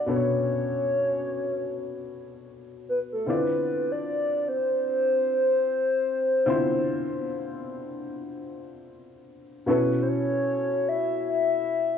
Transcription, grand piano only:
0.06 3.23 B2 medium
0.06 3.23 B3 medium
0.06 3.24 D4 medium
0.06 3.24 A4 medium
0.06 0.16 B4 medium
0.16 3.28 C#5 medium
3.26 6.43 D3 medium
3.26 6.43 C4 medium
3.26 6.44 E4 medium
3.26 6.44 F4 medium
3.26 6.45 D5 medium
6.46 9.63 D3 medium
6.46 9.63 C4 medium
6.46 9.64 E4 medium
6.46 9.64 F4 medium
6.46 9.65 C5 medium
9.66 11.98 B2 medium
9.66 11.98 B3 medium
9.66 11.98 C#4 medium
9.66 11.98 E4 medium
9.66 11.98 A4 medium

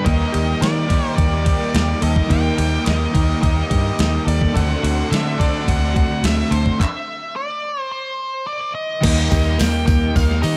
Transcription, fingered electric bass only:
0.06 0.25 D#2 medium
0.35 0.53 D#2 medium
0.62 0.99 D#3 medium
1.18 1.55 D#2 medium
1.74 1.93 D#2 medium
2.02 2.21 D#2 medium
2.30 2.49 D#2 medium
2.59 2.77 D#2 medium
2.87 3.05 D#2 medium
3.15 3.34 D#2 medium
3.43 3.62 D#2 medium
3.72 3.90 G2 medium
3.99 4.18 D#2 medium
4.27 4.45 D#2 medium
4.56 4.74 D2 loud
4.83 5.02 D2 medium
5.12 5.49 D3 medium
5.68 6.05 D2 medium
6.24 6.42 D2 medium
6.51 6.70 D2 medium
9.04 9.30 D#2 loud
9.32 9.58 D#2 medium
9.60 9.86 D#2 medium
9.88 10.14 D#2 medium
10.16 10.42 D#2 loud
10.44 10.56 D#3 loud

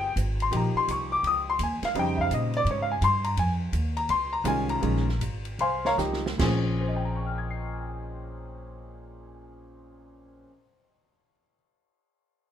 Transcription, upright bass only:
0.00 0.15 G1 medium
0.16 0.51 G#1 medium
0.52 0.73 A#1 medium
0.75 muted upright bass stroke soft
0.87 1.22 C2 medium
1.23 1.57 C#2 medium
1.59 1.80 D#2 medium
1.82 muted upright bass stroke soft
1.94 2.29 F2 medium
2.30 2.64 A#2 medium
2.65 3.00 G#2 medium
3.01 3.36 G2 medium
3.37 3.71 F2 medium
3.73 4.07 D#2 medium
4.09 4.43 C#2 medium
4.44 4.80 C2 medium
4.82 5.19 A#1 medium
5.19 5.57 G#1 medium
5.59 5.97 C2 medium
5.98 6.38 C#2 medium
6.40 10.44 A#1 medium

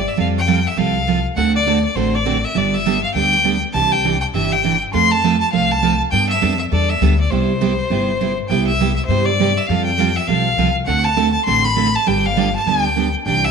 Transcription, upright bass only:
0.17 0.65 F2 medium
0.77 1.24 C2 medium
1.36 1.84 D2 medium
1.95 2.43 A1 medium
2.55 3.03 G1 medium
3.14 3.62 D2 medium
3.74 4.22 C2 medium
4.34 4.81 G1 medium
4.94 5.41 F2 medium
5.53 6.01 C2 medium
6.12 6.36 G2 medium
6.42 6.68 F2 medium
6.72 6.97 E2 medium
7.01 7.27 D2 medium
7.31 7.78 C2 medium
7.90 8.38 G1 medium
8.50 8.97 C2 medium
9.08 9.56 G2 medium
9.69 10.16 F2 medium
10.28 10.53 B1 medium
10.57 10.83 C2 medium
10.88 11.35 D2 medium
11.47 11.95 A1 medium
12.07 12.54 G1 medium
12.66 13.13 D2 medium
13.26 13.50 C2 medium

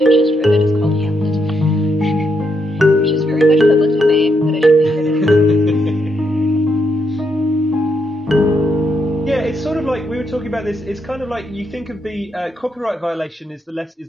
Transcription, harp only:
0.00 0.50 D#3 medium
0.00 2.51 A#3 medium
0.00 0.27 C#4 soft
0.00 2.38 D#4 medium
0.00 0.28 F4 soft
0.06 0.50 G4 soft
0.44 2.86 G#2 medium
0.83 1.60 D#3 soft
1.21 1.67 G#3 soft
1.61 2.78 D#3 medium
2.00 2.86 G#3 soft
2.00 3.51 G#5 medium
2.40 5.40 C4 soft
2.40 4.38 C5 medium
2.79 4.40 D#3 medium
3.20 3.99 D#4 soft
3.59 6.80 A#3 soft
3.99 4.83 D#4 soft
4.41 5.32 D#3 soft
4.84 6.18 D#4 soft
5.26 8.36 G#2 medium
5.72 6.66 C4 soft
6.18 7.18 D#4 soft
6.67 7.72 C4 soft
7.18 8.36 D#4 soft
7.18 8.98 D#5 medium
7.72 8.34 C4 soft
7.72 9.23 G#5 medium
8.27 12.17 G#1 soft
8.27 12.19 D#2 soft
8.27 12.20 D#3 soft
8.32 11.77 G#3 soft
8.32 11.48 C4 soft
8.32 11.50 D#4 soft

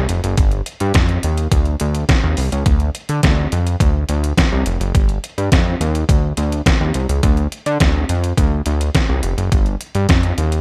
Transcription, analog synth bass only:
0.09 0.21 F1 medium
0.24 0.36 F#1 loud
0.38 0.62 G1 loud
0.81 0.93 G2 loud
0.95 1.19 F2 loud
1.24 1.48 D#2 loud
1.52 1.76 D2 medium
1.81 2.05 D2 loud
2.24 2.35 D#2 loud
2.38 2.50 C2 medium
2.52 2.64 C#2 loud
2.66 2.90 D2 loud
3.09 3.21 D3 loud
3.23 3.47 D2 loud
3.52 3.76 F2 loud
3.80 4.04 D2 medium
4.09 4.33 D2 medium
4.52 4.64 C2 loud
4.66 4.78 F1 medium
4.80 4.92 F#1 loud
4.95 5.19 G1 loud
5.38 5.50 G2 medium
5.52 5.76 F2 loud
5.81 6.05 D#2 loud
6.09 6.33 D2 medium
6.38 6.62 D2 loud
6.81 6.93 D#2 loud
6.95 7.07 C2 medium
7.09 7.21 C#2 medium
7.23 7.47 D2 loud
7.66 7.78 D3 loud
7.81 8.05 D2 loud
8.09 8.33 F2 medium
8.38 8.62 D2 medium
8.66 8.90 D2 medium
9.09 9.21 C2 medium
9.23 9.35 F1 medium
9.38 9.50 F#1 loud
9.52 9.76 G1 loud
9.95 10.07 G2 loud
10.09 10.33 F2 loud
10.38 10.60 D#2 loud

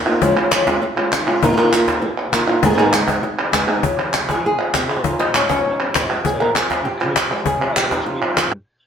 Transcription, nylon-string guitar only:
0.06 0.22 A#3 medium
0.06 0.21 D#4 soft
0.06 0.21 F4 medium
0.21 0.36 C#3 medium
0.21 0.36 F3 medium
0.21 0.36 G#3 loud
0.21 0.36 C#4 medium
0.21 0.35 F4 loud
0.36 0.50 G#3 soft
0.36 0.51 C#4 medium
0.36 0.51 F4 medium
0.51 0.66 F3 medium
0.51 0.66 G#3 medium
0.51 0.66 C#4 medium
0.51 0.65 F4 medium
0.66 0.81 G#3 soft
0.66 0.81 C#4 medium
0.66 0.81 F4 medium
0.82 muted nylon-string guitar stroke medium
0.96 1.27 G#3 soft
0.96 1.27 C#4 soft
0.96 1.26 F4 soft
1.27 1.43 G#3 soft
1.27 1.42 C#4 medium
1.27 1.42 F4 medium
1.42 1.56 A#2 medium
1.42 1.45 D#3 loud
1.42 1.45 A#3 medium
1.42 1.46 D#4 loud
1.42 1.46 F4 loud
1.48 1.51 D#3 medium
1.48 1.51 A#3 medium
1.48 1.52 D#4 medium
1.48 1.52 F4 medium
1.52 1.56 D#3 medium
1.52 1.56 A#3 medium
1.52 1.57 D#4 medium
1.52 1.57 F4 medium
1.57 1.72 A#2 medium
1.57 1.72 D#3 medium
1.57 1.72 A#3 medium
1.57 1.71 D#4 medium
1.57 1.70 F4 medium
1.71 2.01 A#3 soft
1.71 2.01 D#4 soft
1.71 2.01 F4 medium
2.02 muted nylon-string guitar stroke medium
2.32 2.47 D#3 medium
2.32 2.47 A#3 medium
2.32 2.48 D#4 medium
2.32 2.47 F4 medium
2.48 2.63 A#3 soft
2.48 2.63 D#4 soft
2.48 2.62 F4 medium
2.63 2.77 G#2 medium
2.63 2.68 D#3 medium
2.63 2.69 G#3 medium
2.63 2.68 B3 medium
2.63 2.69 D#4 medium
2.63 2.69 G#4 loud
2.69 2.72 D#3 medium
2.69 2.73 G#3 medium
2.69 2.73 B3 medium
2.69 2.74 D#4 medium
2.69 2.73 G#4 medium
2.74 2.77 D#3 medium
2.74 2.77 G#3 medium
2.74 2.77 B3 medium
2.74 2.78 D#4 medium
2.74 2.78 G#4 medium
2.78 2.92 G#2 medium
2.78 2.93 D#3 medium
2.78 2.93 G#3 medium
2.78 2.92 B3 medium
2.78 2.92 D#4 loud
2.78 2.91 G#4 medium
2.92 3.22 G#3 medium
2.92 3.22 B3 soft
2.92 3.23 D#4 medium
2.92 3.22 G#4 medium
3.23 muted nylon-string guitar stroke medium
3.52 3.67 G#3 medium
3.52 3.67 B3 medium
3.52 3.67 D#4 medium
3.52 3.66 G#4 medium
3.67 3.83 G#3 soft
3.67 3.83 B3 soft
3.67 3.83 D#4 medium
3.67 3.84 G#4 medium
3.83 3.98 C#3 medium
3.83 4.29 F4 medium
3.98 4.58 F3 medium
4.14 5.34 G#3 soft
4.31 4.45 G#4 loud
4.46 4.75 G#4 loud
4.58 5.07 F3 medium
4.76 4.91 G4 medium
4.91 4.96 F4 medium
4.96 5.03 G4 medium
5.04 5.19 C#3 medium
5.04 5.65 D#4 soft
5.04 5.50 F4 medium
5.19 5.80 F3 medium
5.35 7.31 G#3 soft
5.65 6.28 D#4 soft
5.80 6.40 F3 medium
5.95 6.25 G4 medium
6.25 6.40 C#3 medium
6.25 6.40 G#4 medium
6.40 6.99 F3 medium
6.40 6.55 A#4 medium
6.55 6.85 G#4 medium
6.85 7.00 G4 medium
7.00 7.44 F3 medium
7.00 7.16 F4 medium
7.16 7.46 G4 medium
7.32 8.54 G#3 soft
7.46 7.61 C#3 medium
7.46 7.75 G#4 medium
7.61 8.21 F3 medium
7.76 8.06 G4 medium
7.92 8.51 D#4 soft
8.06 8.54 F4 medium
8.22 8.54 F3 medium

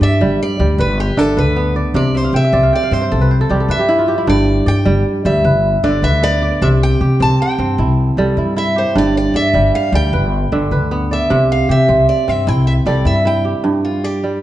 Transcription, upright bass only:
0.01 0.22 G2 medium
0.21 0.36 G1 medium
0.59 0.80 D2 loud
0.78 1.09 G1 loud
1.17 1.38 G1 medium
1.37 1.83 D2 medium
1.94 2.25 C2 loud
2.33 2.54 C3 medium
2.53 2.68 C2 loud
2.91 3.13 G2 medium
3.11 3.42 C2 loud
3.49 3.70 C2 medium
3.68 4.15 G2 medium
4.27 4.59 G1 loud
4.66 4.87 G2 medium
4.86 5.02 G1 medium
5.25 5.46 D2 loud
5.44 5.76 G1 loud
5.83 6.04 G1 medium
6.02 6.49 D2 medium
6.62 6.93 C2 loud
7.01 7.22 C3 medium
7.20 7.36 C2 loud
7.58 7.80 G2 medium
7.78 8.09 C2 loud
8.17 8.38 C2 medium
8.37 8.84 G2 medium
8.96 9.27 G1 loud
9.34 9.55 G2 medium
9.54 9.69 G1 medium
9.92 10.14 D2 loud
10.13 10.44 G1 loud
10.52 10.73 G1 medium
10.71 11.18 D2 medium
11.31 11.61 C2 medium
11.69 11.90 C3 medium
11.89 12.04 C2 medium
12.28 12.48 G2 medium
12.47 12.78 C2 loud
12.86 13.07 C2 medium
13.05 13.52 G2 medium

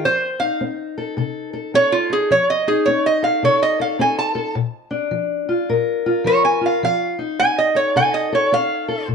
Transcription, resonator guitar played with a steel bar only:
0.05 0.39 C5 loud
0.40 0.60 F5 medium
1.75 1.93 C#5 loud
1.92 2.11 F4 medium
2.13 2.31 G#4 medium
2.32 2.49 C#5 loud
2.50 2.68 D#5 medium
2.68 2.86 G#4 medium
2.86 3.05 C#5 medium
3.06 3.24 D#5 medium
3.24 3.43 F5 medium
3.45 3.62 C#5 medium
3.63 3.81 D#5 loud
3.81 4.00 F5 medium
4.01 4.18 G#5 medium
4.19 4.55 A5 medium
6.27 6.44 C#5 medium
6.45 6.63 G#5 medium
6.66 6.83 F5 medium
6.85 7.18 F5 loud
7.40 7.58 G#5 loud
7.58 7.77 D#5 medium
7.76 7.95 C#5 medium
7.97 8.15 G#5 loud
8.14 8.33 D#5 loud
8.35 8.52 C#5 medium
8.54 9.08 F5 loud

